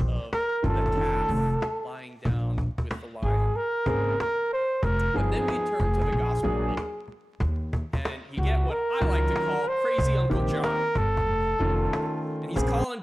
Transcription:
0.00 A#1, cajon bass
0.33 A#4, cajon slap
0.62 G1 D#3 A3 C#4 F4 A4, cajon bass
0.86 cajon bass
0.95 F1 D#3 A3 C#4 F4, cajon slap
1.28 F1, cajon slap
1.62 cajon slap
2.25 A#1, cajon bass
2.58 cajon bass
2.78 cajon bass
2.91 cajon slap
3.22 G#1 G#4, cajon slap
3.54 A#4, cajon slap
3.86 G#1 C#3 A#3 C4 G#4, cajon bass
4.20 A#4, cajon slap
4.53 C5
4.83 F1 A#4, cajon bass
5.14 G1 F3 B3 D#4 G#4, cajon slap
5.48 cajon slap
5.80 F1, cajon bass
6.02 cajon bass
6.11 A#1, cajon slap
6.43 A#1 F#3 A#3 D4 G#4, cajon slap
6.64 cajon slap
6.77 cajon slap
7.08 cajon slap
7.40 D#2, cajon bass
7.73 cajon bass
7.93 cajon bass
8.05 cajon slap
8.37 C#2 F#4, cajon slap
8.69 A#4, cajon slap
9.00 C#2 D#3 F#3 C#4 F4, cajon bass
9.36 cajon slap
9.68 C5
9.98 C2, cajon bass
10.30 A#1 D#3 A#3 C4 G4, cajon bass
10.64 A#4, cajon slap
10.95 G1 A4, cajon bass
11.17 cajon bass
11.27 F1, cajon slap
11.59 F1 D#3 A3 C#4 F4, cajon slap
11.93 cajon slap
12.56 A#1 C#3 A#3 C4 G#4, cajon bass

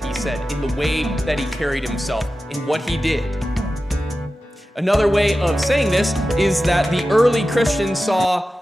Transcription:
Already playing: G1 D4 E4 F#4 A4
0.00 F#3, shaker
0.15 B2, finger snap, mid tom, shaker
0.35 shaker
0.42 B4
0.49 D3, shaker
0.68 B2, kick, shaker
0.83 B2, kick, shaker
1.03 mid tom, shaker
1.17 G3, kick, shaker
1.36 B2, finger snap, shaker
1.41 shaker
1.45 shaker
1.48 shaker
1.50 B2, finger snap, shaker
1.53 shaker
1.72 shaker
1.85 B2, mid tom, shaker
2.05 F#3, shaker
2.20 B2, kick, shaker
2.40 shaker
2.54 D3, shaker
2.73 B2, shaker
2.88 G1 B2, finger snap, shaker
3.07 shaker
3.22 G3
3.41 B2, kick, shaker
3.56 B2, kick, mid tom, shaker
3.76 shaker
3.90 D2 D3, kick, shaker
4.10 B2, shaker
4.93 D2 C#3 D5, kick, open hi-hat, shaker
5.00 A3
5.14 shaker
5.27 D3, shaker
5.45 C#3 F#4, open hi-hat, shaker
5.51 E4
5.62 C#3 C#5, finger snap, open hi-hat, shaker
5.68 shaker
5.72 shaker
5.77 shaker
5.82 shaker
5.86 shaker
5.89 shaker
5.93 A3, shaker
5.97 shaker
6.14 C#3, kick, mid tom, open hi-hat, shaker
6.29 C#3 B4, kick, open hi-hat, shaker
6.50 shaker
6.64 C#3, kick, shaker
6.83 F#3, finger snap, open hi-hat, shaker
6.97 C#3 A4, finger snap, open hi-hat, shaker
7.18 open hi-hat, shaker
7.32 D3, mid tom, shaker
7.51 C#3, mid tom, open hi-hat, shaker
7.66 C#3 D5, kick, open hi-hat, shaker
7.87 shaker
8.00 A3, shaker
8.19 C#3, open hi-hat, shaker

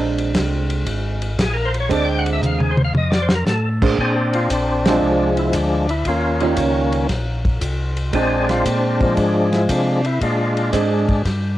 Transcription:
Already playing: A#1 G#3 C4 D4
0.18 ride
0.34 C2, kick, snare, hi-hat pedal, ride
0.70 ride
0.86 G#1, kick, ride
1.22 ride
1.39 A#1 G#4, kick, snare, hi-hat pedal, ride
1.54 A#4
1.65 C5
1.74 ride
1.80 C#5
1.89 D2 G#3 C4 D4 D5, kick, ride
2.05 G5
2.18 F#5
2.26 ride
2.33 E5
2.42 D#2 F5, hi-hat pedal, mid tom
2.58 G#4, mid tom
2.71 C5
2.77 mid tom
2.84 F5
2.94 F2 D#5, mid tom
3.10 D5, snare
3.22 C5
3.29 snare
3.35 A#4
3.46 A2 A4, snare, hi-hat pedal
3.82 A#3 D4 G#4 C5, kick, crash
3.98 A#2 C4 D4 G#4, kick
4.33 F4, ride
4.50 A#1 D4, kick, hi-hat pedal, ride
4.86 F3 G#3 C4 D4, snare, ride
5.02 C2
5.37 E4, ride
5.53 D2 D4, kick, hi-hat pedal, ride
5.89 E4, ride
6.05 D#2 C#4 F4, kick, ride
6.09 A#3
6.40 D#3 G3 C#4 F4, ride
6.57 C#2, kick, hi-hat pedal, ride
6.92 ride
7.09 A#1, kick, snare, ride
7.45 kick, ride
7.61 C2, kick, hi-hat pedal, ride
7.97 ride
8.13 A#1 G#3 C4 D4 G#4, kick, ride
8.49 F4, snare, ride
8.65 A#2 D4, kick, hi-hat pedal, ride
9.01 F3 G#3 D4, kick, ride
9.17 G#2, kick, ride
9.53 E4, snare, ride
9.69 C3 D4, kick, hi-hat pedal, ride
10.05 E4, ride
10.21 A#2 G#3 D4 F4, kick, ride
10.57 ride
10.73 G#2 G#3 C4 D4, kick, hi-hat pedal, ride
11.09 kick, ride
11.25 G2, kick, snare, ride

